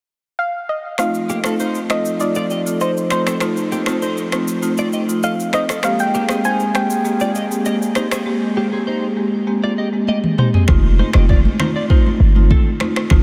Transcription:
0.39 F5
0.69 D#5
0.98 F3 A3 C4 D#4 F4 A4 F5, finger snap, cross-stick, shaker
1.14 shaker
1.30 A#3 G4, shaker
1.44 A3 C4 D#4 F4 A4, finger snap, cross-stick, shaker
1.60 D#4 C5, shaker
1.75 shaker
1.89 A3 C4 D#4 F4 D#5, finger snap, cross-stick, shaker
2.05 shaker
2.20 A3 C4 D#4 F4 D5, shaker
2.35 F4 D5, shaker
2.50 G4 D#5, shaker
2.66 A3 C4 D#4 F4, shaker
2.81 A4 C5 D#5, shaker
2.97 shaker
3.10 A3 C4 D#4 F4 C5, finger snap, cross-stick, shaker
3.27 C4 A4, finger snap, cross-stick, shaker
3.40 A3 C4 D#4 F4, finger snap, cross-stick, shaker
3.57 shaker
3.72 A#3 G4, shaker
3.86 A3 C4 D#4 F4 A4, finger snap, cross-stick, shaker
4.02 D#4 C5, shaker
4.17 shaker
4.32 A3 C4 D#4 F4, finger snap, cross-stick, shaker
4.48 shaker
4.62 A3 C4 D#4 F4, shaker
4.78 F4 D5, shaker
4.93 G4 D#5, shaker
5.08 A3 C4 D#4 F4, shaker
5.23 A4 D#5 F5, shaker
5.40 shaker
5.53 D#4 C5 D#5, finger snap, cross-stick, shaker
5.69 C4 A4, finger snap, cross-stick, shaker
5.83 G#3 A#3 C4 G4 G#4 F5, finger snap, cross-stick, shaker
5.99 G5, shaker
6.14 A#3 G4, shaker
6.29 G#3 A#3 C4 G4 G#4, finger snap, cross-stick, shaker
6.45 D#4 C5 G#5, shaker
6.60 shaker
6.74 G#3 A#3 C4 G4 G5, finger snap, cross-stick, shaker
6.90 shaker
7.05 G#3 A#3 C4 G4, shaker
7.20 F4 D5, shaker
7.35 G4 D#5, shaker
7.51 G#3 A#3 C4 G4, shaker
7.66 G4 D#5, shaker
7.82 shaker
7.95 G#3 A#3 C4 D#4 G4 C5, finger snap, cross-stick, shaker
8.11 C4 G#4, finger snap, cross-stick, shaker
8.26 G#3 A#3 C4 G4
8.57 A#3 G4
8.72 G#3 A#3 C4 G4 G#4
8.87 D#4 C5
9.17 G#3 A#3 C4 G4
9.47 G#3 A#3 C4 G4
9.64 F4 D5
9.78 G4 D#5
9.93 G#3 A#3 C4 G4
10.08 G4 D#5, high tom
10.24 mid tom
10.38 G#3 A#3 C4 D#4 G4 C5, mid tom
10.54 C4 G#4, floor tom
10.68 F1 A3 C4 D#4 F4, finger snap, kick, cross-stick, low conga
10.99 D#4 C5, high conga
11.13 F1 A3 C4 D#4 F4 G4 D#5, finger snap, cross-stick
11.29 F4 D5, kick, low conga
11.45 high conga
11.59 A3 C4 D#4 F4 C5, finger snap, cross-stick, high conga, low conga
11.76 F4 D5
11.89 A3 C4 D#4 F4 C5, kick
12.06 high conga
12.20 G1
12.35 A3 C4 D#4 F4, high conga
12.51 C4 A4, kick, high conga, low conga
12.80 A3 C4 D#4 F4, finger snap, cross-stick, high conga
12.96 finger snap, cross-stick
13.10 F1 A3 C4 D#4 F4, finger snap, kick, cross-stick, low conga

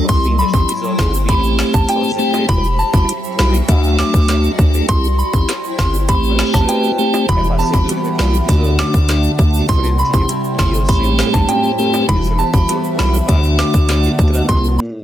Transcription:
0.09 C2 C4 E4 G4 C5 G5 C6, kick, closed hi-hat, shaker
0.24 shaker
0.39 B5, shaker
0.54 A1 C4 E4 G4 C6, kick, shaker
0.69 closed hi-hat, shaker
0.84 shaker
0.99 G1 C4 E4 G4 C6, kick, snare, shaker
1.14 shaker
1.28 A1 A3 C4 G4 A5 B5, kick, closed hi-hat, shaker
1.44 shaker
1.59 snare, shaker
1.74 A1 A5, kick, shaker
1.89 G5, closed hi-hat, high timbale, shaker
2.04 shaker
2.19 A3 C4 G4, shaker
2.34 high timbale, shaker
2.49 E1 F#3 G3 E4 F#4 E5 G5 B5, kick, closed hi-hat, shaker
2.64 shaker
2.79 A5, shaker
2.94 G1 G3 E4 F#4 B5, kick, shaker
3.09 closed hi-hat, shaker
3.24 shaker
3.39 B1 G3 E4 F#4 B5, snare, shaker
3.54 shaker
3.68 D2 A3 D4 F#4 D5 A5, kick, closed hi-hat, shaker
3.84 shaker
3.99 D6, snare, shaker
4.14 D2, kick, shaker
4.28 snare, closed hi-hat, shaker
4.44 shaker
4.58 D2 A3 D4 F#4, kick, shaker
4.74 shaker
4.88 C2 C4 E4 G4 C5 G5 C6, kick, closed hi-hat, shaker
5.04 shaker
5.19 B5, shaker
5.33 A1 C4 E4 G4 C6, kick, shaker
5.49 snare, closed hi-hat, shaker
5.64 shaker
5.78 G1 C4 E4 G4 C6, kick, snare, shaker
5.94 shaker
6.08 A1 A3 C4 G4 C5 A5 B5, kick, closed hi-hat, shaker
6.24 shaker
6.39 snare, shaker
6.54 A1 A5, kick, cross-stick, shaker
6.69 G5, closed hi-hat, high timbale, shaker
6.84 shaker
6.99 A3 C4 G4, shaker
7.14 high timbale, shaker
7.28 E1 E3 G3 E4 F#4 E5 F#5 B5, kick, closed hi-hat, shaker
7.44 shaker
7.59 B3 A5, shaker
7.73 G1 G3 E4 F#4 B5, kick, shaker
7.89 G3 B3 F#4, closed hi-hat, shaker
8.04 shaker
8.19 B1 G3 E4 F#4 B5, snare, shaker
8.34 shaker
8.48 D2 D3 A3 D4 F#4 D5 A5, kick, closed hi-hat, shaker
8.64 shaker
8.79 A3 D6, snare, shaker
8.94 D2, kick, shaker
9.09 D4, snare, closed hi-hat, shaker
9.24 shaker
9.39 D2 A3 D4 F#4, kick, shaker
9.54 shaker
9.69 C2 C3 C4 E4 G4 C5 G5 C6, kick, closed hi-hat, shaker
9.84 shaker
9.99 C4 B5, shaker
10.14 A1 C4 E4 G4 C6, kick, shaker
10.29 G3 C4 E4, closed hi-hat, shaker
10.44 shaker
10.59 G1 C4 E4 G4 C6, kick, snare, shaker
10.74 shaker
10.88 A1 A2 A3 C4 G4 A5 B5, kick, closed hi-hat, shaker
11.04 shaker
11.19 G3, snare, shaker
11.34 A1 A5, kick, shaker
11.49 C4 G5, closed hi-hat, high timbale, shaker
11.64 shaker
11.79 A3 C4 G4, shaker
11.94 high timbale, shaker
12.09 E1 E3 G3 E4 F#4 E5 F#5 B5, kick, closed hi-hat, shaker
12.24 shaker
12.39 B3 A5, shaker
12.54 G1 G3 E4 F#4 B5, kick, shaker
12.69 G3 B3 F#4, closed hi-hat, shaker
12.84 shaker
12.99 B1 G3 E4 F#4 B5, snare, shaker
13.14 shaker
13.28 D2 D3 A3 D4 F#4 D5 A5, kick, closed hi-hat, shaker
13.44 shaker
13.59 A3 D6, snare, shaker
13.74 D2, kick, shaker
13.89 D4, snare, closed hi-hat, shaker
14.04 shaker
14.19 D2 A3 D4 F#4, kick, shaker
14.34 shaker
14.49 C2 C3 C4 E4 G4 E5 C6, kick, closed hi-hat, shaker
14.64 shaker

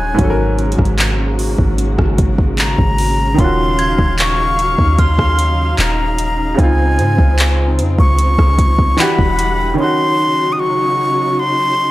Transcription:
Already playing: D#1 C#3 D#3 F#3 C#4 D#4 F4 F#4 G#5 F#6
0.14 G#2 F#3
0.19 G#1 G#3 A#3 C#4 F#4, kick, closed hi-hat
0.24 A4
0.30 A#4
0.59 closed hi-hat
0.72 closed hi-hat
0.79 G#1, kick, cross-stick
0.85 closed hi-hat
0.98 clap, closed hi-hat
1.39 open hi-hat
1.58 G#1, kick
1.78 closed hi-hat
1.98 G#1, kick, cross-stick
2.18 kick, closed hi-hat
2.38 kick
2.58 A#5, clap, closed hi-hat
2.78 G#1, kick
2.98 open hi-hat
3.34 D#3 C#4
3.38 D#1 F#3 D#4 F4 F5 C6, kick, closed hi-hat
3.44 F#4
3.79 G#6, closed hi-hat
3.99 D#1, kick
4.18 C#6, clap, closed hi-hat
4.59 closed hi-hat
4.79 D#2, kick
4.99 C6 F6, kick, closed hi-hat
5.19 kick, cross-stick
5.39 closed hi-hat
5.79 D#1 A#5, clap, closed hi-hat
6.18 closed hi-hat
6.54 C#3 C4
6.59 C#2 C4 D#4 F4 G#5, kick, closed hi-hat
6.64 F4
6.99 G#2, closed hi-hat
7.19 C#2, kick
7.38 clap, closed hi-hat
7.79 F2, closed hi-hat
7.99 C#2 C#6, kick
8.19 closed hi-hat
8.39 C#2, kick, cross-stick
8.59 kick, closed hi-hat
8.79 kick
8.97 D3 E3 G3 D4 E4 F#4 F#5 B5, clap, closed hi-hat
9.01 G4
9.19 E1, kick
9.39 closed hi-hat
9.74 D#3 C#4
9.79 C#3 F#3 D#4 F#4 C6
9.83 F#4
10.53 D#6
10.59 C#6
11.39 C6

